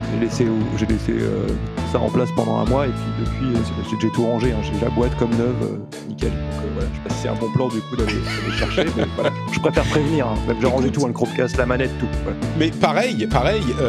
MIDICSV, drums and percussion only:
0, 0, Header, 1, 2, 480
1, 0, Start_track
1, 0, Key_signature, 3, "major"
1, 0, Tempo, 591133
1, 734, Time_signature, 6, 3, 24, 8
1, 11262, End_track
2, 0, Start_track
2, 0, Title_t, "Drums"
2, 17, Note_on_c, 9, 38, 56
2, 98, Note_off_c, 9, 38, 0
2, 257, Note_on_c, 9, 48, 63
2, 338, Note_off_c, 9, 48, 0
2, 374, Note_on_c, 9, 47, 74
2, 456, Note_off_c, 9, 47, 0
2, 493, Note_on_c, 9, 45, 88
2, 575, Note_off_c, 9, 45, 0
2, 609, Note_on_c, 9, 43, 73
2, 690, Note_off_c, 9, 43, 0
2, 724, Note_on_c, 9, 42, 81
2, 727, Note_on_c, 9, 36, 103
2, 805, Note_off_c, 9, 42, 0
2, 808, Note_off_c, 9, 36, 0
2, 969, Note_on_c, 9, 42, 71
2, 1050, Note_off_c, 9, 42, 0
2, 1203, Note_on_c, 9, 42, 60
2, 1207, Note_on_c, 9, 36, 75
2, 1284, Note_off_c, 9, 42, 0
2, 1288, Note_off_c, 9, 36, 0
2, 1440, Note_on_c, 9, 38, 100
2, 1440, Note_on_c, 9, 42, 83
2, 1522, Note_off_c, 9, 38, 0
2, 1522, Note_off_c, 9, 42, 0
2, 1684, Note_on_c, 9, 42, 59
2, 1765, Note_off_c, 9, 42, 0
2, 1923, Note_on_c, 9, 42, 68
2, 2005, Note_off_c, 9, 42, 0
2, 2162, Note_on_c, 9, 42, 88
2, 2167, Note_on_c, 9, 36, 94
2, 2243, Note_off_c, 9, 42, 0
2, 2248, Note_off_c, 9, 36, 0
2, 2403, Note_on_c, 9, 42, 67
2, 2485, Note_off_c, 9, 42, 0
2, 2644, Note_on_c, 9, 42, 60
2, 2647, Note_on_c, 9, 36, 70
2, 2725, Note_off_c, 9, 42, 0
2, 2728, Note_off_c, 9, 36, 0
2, 2883, Note_on_c, 9, 38, 104
2, 2883, Note_on_c, 9, 42, 79
2, 2964, Note_off_c, 9, 38, 0
2, 2964, Note_off_c, 9, 42, 0
2, 3124, Note_on_c, 9, 42, 64
2, 3205, Note_off_c, 9, 42, 0
2, 3360, Note_on_c, 9, 42, 66
2, 3441, Note_off_c, 9, 42, 0
2, 3600, Note_on_c, 9, 42, 85
2, 3606, Note_on_c, 9, 36, 103
2, 3682, Note_off_c, 9, 42, 0
2, 3687, Note_off_c, 9, 36, 0
2, 3842, Note_on_c, 9, 42, 65
2, 3923, Note_off_c, 9, 42, 0
2, 4079, Note_on_c, 9, 42, 64
2, 4085, Note_on_c, 9, 36, 72
2, 4161, Note_off_c, 9, 42, 0
2, 4166, Note_off_c, 9, 36, 0
2, 4321, Note_on_c, 9, 38, 100
2, 4321, Note_on_c, 9, 42, 95
2, 4402, Note_off_c, 9, 38, 0
2, 4402, Note_off_c, 9, 42, 0
2, 4561, Note_on_c, 9, 42, 67
2, 4642, Note_off_c, 9, 42, 0
2, 4804, Note_on_c, 9, 42, 72
2, 4886, Note_off_c, 9, 42, 0
2, 5042, Note_on_c, 9, 42, 94
2, 5046, Note_on_c, 9, 36, 97
2, 5124, Note_off_c, 9, 42, 0
2, 5127, Note_off_c, 9, 36, 0
2, 5289, Note_on_c, 9, 42, 76
2, 5370, Note_off_c, 9, 42, 0
2, 5528, Note_on_c, 9, 36, 71
2, 5532, Note_on_c, 9, 42, 72
2, 5609, Note_off_c, 9, 36, 0
2, 5613, Note_off_c, 9, 42, 0
2, 5766, Note_on_c, 9, 38, 95
2, 5766, Note_on_c, 9, 42, 88
2, 5847, Note_off_c, 9, 38, 0
2, 5847, Note_off_c, 9, 42, 0
2, 6014, Note_on_c, 9, 42, 62
2, 6095, Note_off_c, 9, 42, 0
2, 6251, Note_on_c, 9, 42, 63
2, 6332, Note_off_c, 9, 42, 0
2, 6490, Note_on_c, 9, 36, 103
2, 6491, Note_on_c, 9, 42, 96
2, 6498, Note_on_c, 9, 39, 106
2, 6571, Note_off_c, 9, 36, 0
2, 6572, Note_off_c, 9, 42, 0
2, 6579, Note_off_c, 9, 39, 0
2, 6733, Note_on_c, 9, 42, 68
2, 6814, Note_off_c, 9, 42, 0
2, 6970, Note_on_c, 9, 36, 71
2, 6970, Note_on_c, 9, 42, 65
2, 7051, Note_off_c, 9, 42, 0
2, 7052, Note_off_c, 9, 36, 0
2, 7097, Note_on_c, 9, 39, 26
2, 7178, Note_off_c, 9, 39, 0
2, 7209, Note_on_c, 9, 39, 104
2, 7211, Note_on_c, 9, 38, 102
2, 7211, Note_on_c, 9, 42, 78
2, 7290, Note_off_c, 9, 39, 0
2, 7293, Note_off_c, 9, 38, 0
2, 7293, Note_off_c, 9, 42, 0
2, 7454, Note_on_c, 9, 42, 62
2, 7535, Note_off_c, 9, 42, 0
2, 7692, Note_on_c, 9, 42, 60
2, 7773, Note_off_c, 9, 42, 0
2, 7929, Note_on_c, 9, 39, 106
2, 7930, Note_on_c, 9, 36, 106
2, 7930, Note_on_c, 9, 42, 88
2, 8011, Note_off_c, 9, 39, 0
2, 8011, Note_off_c, 9, 42, 0
2, 8012, Note_off_c, 9, 36, 0
2, 8169, Note_on_c, 9, 42, 65
2, 8250, Note_off_c, 9, 42, 0
2, 8409, Note_on_c, 9, 36, 77
2, 8410, Note_on_c, 9, 42, 69
2, 8491, Note_off_c, 9, 36, 0
2, 8491, Note_off_c, 9, 42, 0
2, 8541, Note_on_c, 9, 39, 29
2, 8622, Note_off_c, 9, 39, 0
2, 8648, Note_on_c, 9, 38, 109
2, 8648, Note_on_c, 9, 42, 85
2, 8652, Note_on_c, 9, 39, 105
2, 8729, Note_off_c, 9, 38, 0
2, 8729, Note_off_c, 9, 42, 0
2, 8734, Note_off_c, 9, 39, 0
2, 8891, Note_on_c, 9, 42, 66
2, 8972, Note_off_c, 9, 42, 0
2, 9134, Note_on_c, 9, 42, 70
2, 9215, Note_off_c, 9, 42, 0
2, 9372, Note_on_c, 9, 36, 113
2, 9374, Note_on_c, 9, 42, 90
2, 9375, Note_on_c, 9, 39, 114
2, 9453, Note_off_c, 9, 36, 0
2, 9455, Note_off_c, 9, 42, 0
2, 9456, Note_off_c, 9, 39, 0
2, 9617, Note_on_c, 9, 42, 75
2, 9698, Note_off_c, 9, 42, 0
2, 9851, Note_on_c, 9, 36, 79
2, 9853, Note_on_c, 9, 42, 77
2, 9932, Note_off_c, 9, 36, 0
2, 9934, Note_off_c, 9, 42, 0
2, 9979, Note_on_c, 9, 39, 30
2, 10060, Note_off_c, 9, 39, 0
2, 10086, Note_on_c, 9, 38, 109
2, 10086, Note_on_c, 9, 42, 87
2, 10097, Note_on_c, 9, 39, 97
2, 10167, Note_off_c, 9, 38, 0
2, 10167, Note_off_c, 9, 42, 0
2, 10178, Note_off_c, 9, 39, 0
2, 10330, Note_on_c, 9, 42, 68
2, 10411, Note_off_c, 9, 42, 0
2, 10570, Note_on_c, 9, 42, 67
2, 10651, Note_off_c, 9, 42, 0
2, 10809, Note_on_c, 9, 42, 89
2, 10810, Note_on_c, 9, 39, 110
2, 10811, Note_on_c, 9, 36, 117
2, 10890, Note_off_c, 9, 42, 0
2, 10891, Note_off_c, 9, 39, 0
2, 10892, Note_off_c, 9, 36, 0
2, 10941, Note_on_c, 9, 39, 33
2, 11022, Note_off_c, 9, 39, 0
2, 11049, Note_on_c, 9, 42, 66
2, 11130, Note_off_c, 9, 42, 0
2, 11262, End_track
0, 0, End_of_file